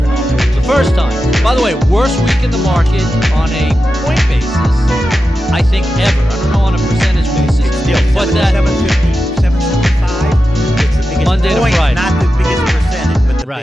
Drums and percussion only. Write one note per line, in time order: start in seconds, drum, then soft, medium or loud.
0.05 closed hi-hat soft
0.05 cabasa soft
0.16 open hi-hat loud
0.16 cabasa medium
0.29 closed hi-hat medium
0.29 cabasa soft
0.40 kick loud
0.40 clap loud
0.40 closed hi-hat medium
0.53 closed hi-hat soft
0.53 cabasa soft
0.63 open hi-hat loud
0.63 cabasa medium
0.76 closed hi-hat medium
0.76 cabasa soft
0.87 kick loud
0.87 closed hi-hat medium
0.87 cabasa soft
1.00 closed hi-hat soft
1.00 cabasa soft
1.11 open hi-hat loud
1.11 cabasa medium
1.24 closed hi-hat medium
1.24 cabasa soft
1.34 kick loud
1.34 clap loud
1.34 closed hi-hat medium
1.47 closed hi-hat soft
1.47 cabasa soft
1.58 snare medium
1.58 open hi-hat loud
1.58 cabasa medium
1.71 closed hi-hat medium
1.71 cabasa soft
1.81 kick loud
1.81 closed hi-hat medium
1.81 tambourine medium
1.81 cabasa soft
1.94 tambourine soft
1.94 cabasa soft
2.05 open hi-hat loud
2.05 tambourine loud
2.05 cabasa medium
2.18 closed hi-hat medium
2.18 tambourine soft
2.18 low conga medium
2.18 cabasa soft
2.29 kick loud
2.29 clap loud
2.29 closed hi-hat medium
2.41 closed hi-hat soft
2.41 tambourine soft
2.41 cabasa soft
2.52 open hi-hat loud
2.52 tambourine loud
2.52 cabasa medium
2.65 closed hi-hat medium
2.65 tambourine soft
2.65 cabasa soft
2.76 kick loud
2.76 closed hi-hat medium
2.76 tambourine medium
2.76 cabasa soft
2.89 closed hi-hat soft
2.89 tambourine soft
2.89 cabasa soft
2.99 open hi-hat loud
2.99 tambourine loud
2.99 high conga medium
2.99 cabasa medium
3.12 closed hi-hat medium
3.12 tambourine soft
3.12 high conga medium
3.12 cabasa soft
3.23 kick loud
3.23 clap loud
3.23 closed hi-hat medium
3.35 closed hi-hat soft
3.35 tambourine soft
3.35 high conga medium
3.35 cabasa soft
3.46 open hi-hat loud
3.46 tambourine loud
3.46 cabasa medium
3.60 closed hi-hat medium
3.60 tambourine soft
3.60 high conga medium
3.60 cabasa soft
3.70 kick loud
3.70 closed hi-hat medium
3.70 tambourine medium
3.70 cabasa soft
3.83 closed hi-hat soft
3.83 tambourine soft
3.83 cabasa soft
3.94 open hi-hat loud
3.94 tambourine loud
3.94 cabasa medium
4.06 closed hi-hat medium
4.06 tambourine soft
4.06 low conga medium
4.06 cabasa soft
4.17 kick loud
4.17 clap loud
4.17 closed hi-hat medium
4.17 tambourine medium
4.30 closed hi-hat soft
4.30 tambourine soft
4.30 cabasa soft
4.41 open hi-hat loud
4.41 tambourine medium
4.41 cabasa medium
4.54 closed hi-hat medium
4.54 tambourine soft
4.54 cabasa soft
4.64 kick loud
4.64 closed hi-hat medium
4.64 tambourine medium
4.64 cabasa soft
4.77 closed hi-hat soft
4.77 tambourine soft
4.77 cabasa soft
4.88 open hi-hat loud
4.88 tambourine medium
4.88 low conga medium
4.88 cabasa medium
5.01 closed hi-hat medium
5.01 tambourine soft
5.01 cabasa soft
5.12 kick loud
5.12 clap loud
5.12 closed hi-hat medium
5.12 tambourine medium
5.25 closed hi-hat soft
5.25 tambourine soft
5.25 cabasa soft
5.35 open hi-hat loud
5.35 tambourine medium
5.35 cabasa medium
5.48 closed hi-hat medium
5.48 tambourine soft
5.48 cabasa soft
5.59 kick loud
5.59 closed hi-hat medium
5.59 tambourine soft
5.59 cabasa soft
5.73 tambourine soft
5.73 cabasa soft
5.83 open hi-hat loud
5.83 tambourine medium
5.83 cabasa medium
5.96 closed hi-hat medium
5.96 tambourine soft
5.96 low conga medium
5.96 cabasa soft
6.07 kick loud
6.07 clap loud
6.07 closed hi-hat medium
6.19 closed hi-hat soft
6.19 tambourine soft
6.19 cabasa soft
6.30 open hi-hat loud
6.30 tambourine medium
6.30 cabasa medium
6.43 closed hi-hat medium
6.43 tambourine soft
6.43 cabasa soft
6.54 kick loud
6.54 closed hi-hat medium
6.54 tambourine medium
6.54 cabasa soft
6.67 closed hi-hat soft
6.67 tambourine soft
6.67 cabasa soft
6.77 open hi-hat loud
6.77 tambourine medium
6.77 high conga medium
6.77 cabasa medium
6.91 closed hi-hat medium
6.91 tambourine soft
6.91 high conga medium
6.91 cabasa soft
7.01 kick loud
7.01 clap loud
7.01 closed hi-hat medium
7.01 tambourine medium
7.14 closed hi-hat soft
7.14 tambourine soft
7.14 high conga medium
7.14 cabasa soft
7.25 open hi-hat loud
7.25 tambourine medium
7.25 cabasa medium
7.38 closed hi-hat medium
7.38 tambourine soft
7.38 high conga medium
7.38 cabasa soft
7.48 kick loud
7.48 closed hi-hat medium
7.48 tambourine medium
7.48 cabasa soft
7.61 closed hi-hat soft
7.61 tambourine soft
7.61 cabasa soft
7.72 open hi-hat loud
7.72 tambourine loud
7.72 cabasa medium
7.85 closed hi-hat medium
7.85 tambourine soft
7.85 low conga medium
7.85 cabasa soft
7.95 kick loud
7.95 clap loud
7.95 closed hi-hat medium
7.95 tambourine medium
8.08 closed hi-hat soft
8.08 tambourine soft
8.08 cabasa soft
8.19 open hi-hat loud
8.19 tambourine medium
8.19 cabasa medium
8.32 closed hi-hat soft
8.32 tambourine soft
8.32 cabasa soft
8.43 kick loud
8.43 closed hi-hat medium
8.43 tambourine medium
8.43 cabasa soft
8.56 closed hi-hat soft
8.56 tambourine soft
8.56 cabasa soft
8.66 open hi-hat loud
8.66 tambourine medium
8.66 low conga medium
8.66 cabasa medium
8.79 closed hi-hat soft
8.79 tambourine soft
8.79 high conga medium
8.79 cabasa soft
8.90 kick loud
8.90 clap loud
8.90 closed hi-hat medium
8.90 tambourine soft
9.03 closed hi-hat soft
9.03 tambourine soft
9.03 low conga medium
9.03 cabasa soft
9.13 open hi-hat loud
9.13 tambourine medium
9.13 cabasa medium
9.26 closed hi-hat soft
9.26 tambourine soft
9.26 cabasa soft
9.37 kick loud
9.37 closed hi-hat medium
9.37 tambourine medium
9.37 cabasa soft
9.50 tambourine soft
9.50 cabasa soft
9.60 open hi-hat loud
9.60 tambourine medium
9.60 cabasa medium
9.73 closed hi-hat medium
9.73 tambourine soft
9.73 low conga medium
9.73 cabasa soft
9.84 kick loud
9.84 clap loud
9.84 closed hi-hat medium
9.84 tambourine medium
9.97 closed hi-hat soft
9.97 tambourine soft
9.97 cabasa soft
10.07 open hi-hat loud
10.07 tambourine medium
10.07 cabasa medium
10.21 closed hi-hat soft
10.21 tambourine soft
10.21 cabasa soft
10.31 kick loud
10.31 closed hi-hat medium
10.31 tambourine medium
10.31 cabasa soft
10.44 closed hi-hat soft
10.44 tambourine soft
10.44 cabasa soft
10.55 open hi-hat loud
10.55 tambourine medium
10.55 high conga medium
10.55 cabasa medium
10.68 closed hi-hat medium
10.68 tambourine soft
10.68 high conga medium
10.68 cabasa soft
10.79 kick loud
10.79 clap loud
10.79 closed hi-hat medium
10.79 tambourine soft
10.91 closed hi-hat soft
10.91 tambourine soft
10.91 high conga medium
10.91 cabasa soft
11.02 open hi-hat loud
11.02 tambourine medium
11.02 cabasa medium
11.15 closed hi-hat soft
11.15 tambourine soft
11.15 high conga medium
11.15 cabasa soft
11.26 kick loud
11.26 closed hi-hat medium
11.26 tambourine medium
11.26 cabasa soft
11.39 closed hi-hat soft
11.39 tambourine soft
11.39 cabasa soft
11.49 open hi-hat loud
11.49 tambourine medium
11.49 cabasa medium
11.62 closed hi-hat medium
11.62 tambourine soft
11.62 low conga medium
11.62 cabasa soft
11.73 kick loud
11.73 clap loud
11.73 closed hi-hat medium
11.73 tambourine medium
11.86 closed hi-hat soft
11.86 tambourine soft
11.86 cabasa soft
11.97 open hi-hat loud
11.97 tambourine medium
11.97 cabasa medium
12.10 closed hi-hat medium
12.10 tambourine soft
12.10 cabasa soft
12.21 kick loud
12.21 closed hi-hat medium
12.21 tambourine medium
12.21 cabasa soft
12.33 closed hi-hat soft
12.33 tambourine soft
12.33 cabasa soft
12.44 open hi-hat loud
12.44 tambourine medium
12.44 low conga medium
12.44 cabasa medium
12.57 closed hi-hat soft
12.57 tambourine soft
12.57 cabasa soft
12.68 kick loud
12.68 clap loud
12.68 closed hi-hat medium
12.68 tambourine soft
12.81 closed hi-hat soft
12.81 tambourine soft
12.81 cabasa soft
12.91 open hi-hat loud
12.91 tambourine medium
12.91 cabasa medium
13.04 closed hi-hat medium
13.04 tambourine soft
13.04 cabasa soft
13.15 kick loud
13.15 closed hi-hat medium
13.15 tambourine medium
13.15 cabasa soft
13.28 tambourine soft
13.28 cabasa soft
13.39 open hi-hat loud
13.39 tambourine loud
13.39 cabasa medium